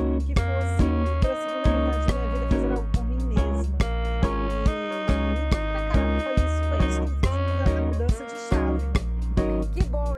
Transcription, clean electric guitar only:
0.00 0.16 A#3 medium
0.00 0.16 C#4 medium
0.00 0.16 F#4 medium
0.00 0.17 A#4 loud
0.79 1.02 A#3 medium
0.79 1.02 C#4 medium
0.79 1.03 F#4 medium
0.79 1.03 A#4 loud
1.65 1.88 A#3 medium
1.65 1.88 C#4 medium
1.65 1.88 F#4 medium
1.65 1.89 A#4 medium
2.51 2.74 A#3 medium
2.51 2.74 C#4 medium
2.51 2.74 F#4 medium
2.51 2.74 A#4 medium
3.37 3.59 G#3 medium
3.37 3.60 C#4 medium
3.37 3.60 F4 loud
3.37 3.60 A#4 loud
4.23 4.45 G#3 medium
4.23 4.46 C#4 medium
4.23 4.46 F4 loud
4.23 4.46 A#4 medium
5.08 5.31 G#3 medium
5.08 5.31 C#4 medium
5.08 5.32 F4 medium
5.08 5.32 A#4 loud
5.94 6.17 G#3 medium
5.94 6.17 C#4 medium
5.94 6.17 F4 medium
5.94 6.17 A#4 medium
6.80 7.03 F#3 medium
6.80 7.03 C#4 medium
6.80 7.03 D#4 medium
6.80 7.03 A#4 medium
7.66 7.89 F#3 medium
7.66 7.89 C#4 medium
7.66 7.89 D#4 medium
7.66 7.89 A#4 medium
8.52 8.74 F#3 medium
8.52 8.74 C#4 medium
8.52 8.75 D#4 medium
8.52 8.75 A#4 loud
9.37 9.60 F#3 medium
9.37 9.60 C#4 medium
9.37 9.60 D#4 medium
9.37 9.61 A#4 loud

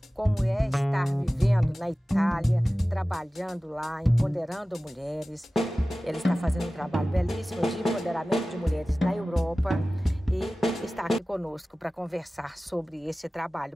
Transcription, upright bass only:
0.25 0.37 G#2 medium
0.39 0.59 A#2 medium
0.59 0.73 C3 medium
0.73 1.27 C#3 loud
1.28 1.40 C3 medium
1.42 1.62 A#2 medium
1.63 1.70 D#3 medium
2.11 2.31 G3 loud
2.31 2.43 D#3 medium
2.44 2.65 A#2 medium
2.65 2.78 G2 medium
2.79 3.11 F2 medium
4.06 4.17 A#2 medium
4.20 4.32 D3 medium

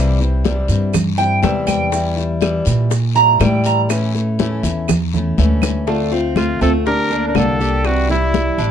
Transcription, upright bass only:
0.00 0.63 C2 medium
0.69 1.39 G2 medium
1.43 2.60 E2 medium
2.67 3.37 A#2 medium
3.40 4.57 A2 medium
4.63 5.33 E2 loud
5.38 6.55 D2 loud
6.61 7.31 D2 medium
7.35 8.52 C2 medium
8.58 8.71 A1 medium

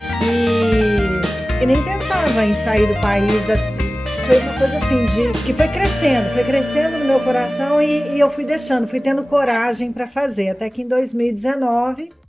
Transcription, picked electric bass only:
0.09 0.42 F2 medium
0.47 0.69 G2 medium
0.72 0.94 A#1 medium
0.98 1.42 D#2 loud
1.50 1.71 A#1 medium
1.75 2.08 C2 loud
2.14 2.47 D2 loud
2.53 2.74 D#2 medium
2.78 3.03 G1 loud
3.03 3.47 A#1 medium
3.55 3.77 A#1 loud
3.80 4.13 C2 loud
4.18 4.51 D2 medium
4.57 4.79 D#2 loud
4.82 5.04 G1 loud
5.08 5.51 C2 medium
5.60 5.81 A1 medium
5.85 9.55 A#1 medium

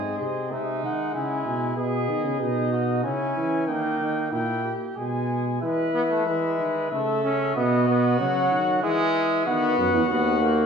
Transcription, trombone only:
0.00 0.54 C4 medium
0.52 1.76 G#3 medium
1.76 2.39 B3 medium
2.40 3.03 D#4 medium
3.04 3.66 C#4 medium
3.68 4.31 A#3 medium
4.32 4.74 A#3 medium
4.97 5.58 G#3 medium
5.62 5.92 G#3 medium
5.94 6.01 B3 medium
6.10 6.26 A3 medium
6.26 6.90 G#3 medium
6.92 7.23 A3 medium
7.24 7.55 C#4 medium
7.56 7.87 B3 loud
7.88 8.19 B3 loud
8.19 8.82 F#3 loud
8.83 9.45 G#3 loud
9.47 10.08 B3 medium
10.10 10.40 B3 loud
10.41 10.66 A#3 medium

